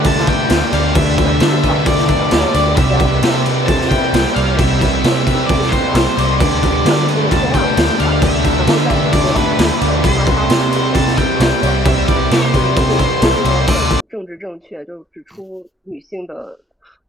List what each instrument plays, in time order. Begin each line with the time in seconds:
Already playing: overdriven electric guitar D3 G3 A3 D4 G4, picked electric bass D3
0.04 overdriven electric guitar D3 D4, clean electric guitar A4, lead electric guitar A5, kick, crash
0.16 snare
0.27 overdriven electric guitar A3 G4, clean electric guitar B4, lead electric guitar G5, kick, crash
0.50 picked electric bass D2, overdriven electric guitar G3 A3, clean electric guitar C5, snare, crash
0.72 picked electric bass D2, overdriven electric guitar D3 G3 A3 D4, clean electric guitar D5, lead electric guitar F5, crash
0.95 picked electric bass D2, overdriven electric guitar D3 G3 A3 D4, clean electric guitar G4, lead electric guitar E5, kick, crash
1.18 clean electric guitar B4, kick, crash
1.40 picked electric bass D3, overdriven electric guitar G3 D4, clean electric guitar C5, snare, crash
1.63 overdriven electric guitar A3 G4, clean electric guitar B4, kick, crash
1.86 overdriven electric guitar D3 D4, clean electric guitar A4, lead electric guitar D5, kick, crash
1.98 snare
2.08 overdriven electric guitar A3 G4, clean electric guitar B4, lead electric guitar D5, kick, crash
2.31 picked electric bass D2, overdriven electric guitar G3 A3, clean electric guitar C5, snare, crash
2.54 picked electric bass D2, overdriven electric guitar D3 G3 A3 D4, clean electric guitar D5, crash
2.76 picked electric bass C2, overdriven electric guitar C3 G3 C4 E4, clean electric guitar G4, lead electric guitar E5, kick, crash
3.00 clean electric guitar B4, kick, crash
3.23 picked electric bass C3, overdriven electric guitar G3 C4, clean electric guitar C5, snare, crash
3.45 overdriven electric guitar C4 G4, clean electric guitar B4, crash
3.66 overdriven electric guitar C3 C4, clean electric guitar A4, lead electric guitar A5, kick, crash
3.81 snare
3.89 overdriven electric guitar C4 G4, clean electric guitar B4, lead electric guitar G5, kick, crash
4.13 picked electric bass C2, overdriven electric guitar G3, clean electric guitar C5, snare, crash
4.34 picked electric bass C2, overdriven electric guitar C3 G3 C4 E4, clean electric guitar D5, lead electric guitar F5, crash
4.57 picked electric bass C2, overdriven electric guitar C3 G3 C4 E4, clean electric guitar G4, lead electric guitar E5, kick, crash
4.81 clean electric guitar B4, kick, crash
5.03 picked electric bass C3, overdriven electric guitar G3 C4, clean electric guitar C5, snare, crash
5.26 overdriven electric guitar C4 G4, clean electric guitar B4, kick, crash
5.46 overdriven electric guitar C3 C4, clean electric guitar A4, lead electric guitar D5, kick, crash
5.62 snare
5.69 overdriven electric guitar C4 G4, clean electric guitar B4, lead electric guitar C5, kick, crash
5.94 picked electric bass C2, overdriven electric guitar G3, clean electric guitar C5, snare, crash
6.17 picked electric bass C2, overdriven electric guitar C3 G3 C4 E4, clean electric guitar D5, crash
6.39 picked electric bass D2, overdriven electric guitar D3 G3 A3 D4, clean electric guitar G4, lead electric guitar D5, kick, crash
6.63 clean electric guitar B4, kick, crash
6.85 picked electric bass D3, overdriven electric guitar G3 D4, clean electric guitar C5, snare, crash
7.08 overdriven electric guitar A3 G4, clean electric guitar B4, crash
7.31 overdriven electric guitar D3 D4, clean electric guitar A4, lead electric guitar A5, kick, crash
7.53 overdriven electric guitar A3 G4, clean electric guitar B4, lead electric guitar G5, kick, crash
7.76 picked electric bass D2, overdriven electric guitar G3 A3, clean electric guitar C5, snare, crash
7.99 picked electric bass D2, overdriven electric guitar D3 G3 A3 D4, clean electric guitar D5, lead electric guitar F5, crash
8.21 picked electric bass D2, overdriven electric guitar D3 G3 A3 D4, clean electric guitar G4, lead electric guitar E5, kick, crash
8.44 clean electric guitar B4, kick, crash
8.67 picked electric bass D3, overdriven electric guitar G3 D4, clean electric guitar C5, snare, crash
8.90 overdriven electric guitar A3 G4, clean electric guitar B4, kick, crash
9.12 overdriven electric guitar D3 D4, clean electric guitar A4, lead electric guitar D5, kick, crash
9.25 snare
9.35 overdriven electric guitar A3 G4, clean electric guitar B4, lead electric guitar B4, kick, crash
9.57 picked electric bass D2, overdriven electric guitar G3 A3, clean electric guitar C5, snare, crash
9.80 picked electric bass D2, overdriven electric guitar D3 G3 A3 D4, clean electric guitar D5, crash
10.03 picked electric bass C2, overdriven electric guitar C3 G3 C4 E4, clean electric guitar G4, lead electric guitar C5, kick, crash
10.26 clean electric guitar B4, kick, crash
10.48 picked electric bass C3, overdriven electric guitar G3 C4, clean electric guitar C5, snare, crash
10.72 overdriven electric guitar C4 G4, clean electric guitar B4, crash
10.94 overdriven electric guitar C3 C4, clean electric guitar A4, lead electric guitar A5, kick, crash
11.07 snare
11.16 overdriven electric guitar C4 G4, clean electric guitar B4, lead electric guitar G5, kick, crash
11.40 picked electric bass C2, overdriven electric guitar G3, clean electric guitar C5, snare, crash
11.62 picked electric bass C2, overdriven electric guitar C3 G3 C4 E4, clean electric guitar D5, crash
11.85 picked electric bass C2, overdriven electric guitar C3 G3 C4 E4, clean electric guitar G4, lead electric guitar E5, kick, crash
12.08 clean electric guitar B4, lead electric guitar D5, kick, crash
12.31 picked electric bass C3, overdriven electric guitar G3 C4, clean electric guitar C5, lead electric guitar C5, snare, crash
12.53 overdriven electric guitar C4 G4, clean electric guitar B4, kick, crash
12.76 overdriven electric guitar C3 C4, clean electric guitar A4, kick, crash
12.89 snare
12.99 overdriven electric guitar C4 G4, clean electric guitar B4, lead electric guitar C5, kick, crash
13.22 picked electric bass C2, overdriven electric guitar G3, clean electric guitar C5, snare, crash
13.44 picked electric bass C2, overdriven electric guitar C3 G3 C4 E4, lead electric guitar C5, clean electric guitar D5, crash
13.67 picked electric bass D2, overdriven electric guitar D3 G3 A3 D4, lead electric guitar D5, kick, crash
13.91 kick, crash